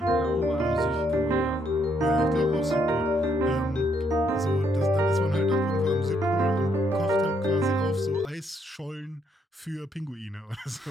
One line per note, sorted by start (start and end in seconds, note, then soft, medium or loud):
0.00 0.13 F4 medium
0.00 0.13 F5 medium
0.07 4.18 D#2 medium
0.07 0.30 C4 medium
0.07 0.30 A#4 medium
0.24 0.48 G4 medium
0.42 0.65 D4 medium
0.42 0.65 D5 medium
0.60 0.83 F4 medium
0.60 0.83 D#5 medium
0.78 1.01 G4 medium
0.78 1.01 A#4 medium
0.96 1.18 D5 medium
1.13 1.36 D4 medium
1.13 1.36 G4 medium
1.31 1.53 C4 medium
1.66 1.88 G4 medium
1.84 2.06 A#4 medium
2.01 2.23 D#4 medium
2.01 2.24 F5 medium
2.18 2.41 C4 medium
2.18 2.41 A#4 medium
2.36 2.58 G4 medium
2.53 2.76 D4 medium
2.53 2.76 D5 medium
2.70 2.94 F4 medium
2.70 2.93 D#5 medium
2.88 3.11 G4 medium
2.88 3.11 A#4 medium
3.06 3.29 D5 medium
3.23 3.46 D4 medium
3.23 3.46 G4 medium
3.41 3.64 C4 medium
3.76 3.99 G4 medium
3.93 4.16 A#4 medium
4.11 4.34 D#4 medium
4.11 4.34 F5 medium
4.28 8.25 G2 medium
4.28 4.51 C4 medium
4.28 4.51 A4 medium
4.46 4.69 G4 medium
4.64 4.87 D4 medium
4.64 4.86 C5 medium
4.81 5.04 G4 medium
4.81 5.04 D5 medium
4.99 5.22 G4 medium
4.99 5.22 A#4 medium
5.16 5.39 C5 medium
5.34 5.57 D4 medium
5.34 5.57 G4 medium
5.52 5.74 C4 medium
5.70 5.92 A#4 medium
5.87 6.09 G4 medium
6.04 6.27 A4 medium
6.22 6.44 F4 medium
6.22 6.45 F5 medium
6.39 6.62 C4 medium
6.39 6.62 A4 medium
6.57 6.80 G4 medium
6.74 6.97 D4 medium
6.74 6.97 C5 medium
6.92 7.15 G4 medium
6.92 7.15 D5 medium
7.09 7.32 G4 medium
7.09 7.32 A#4 medium
7.27 7.50 C5 medium
7.44 7.67 D4 medium
7.44 7.67 G4 medium
7.62 7.85 C4 medium
7.80 8.02 A#4 medium
7.97 8.20 G4 medium
8.15 8.25 A4 medium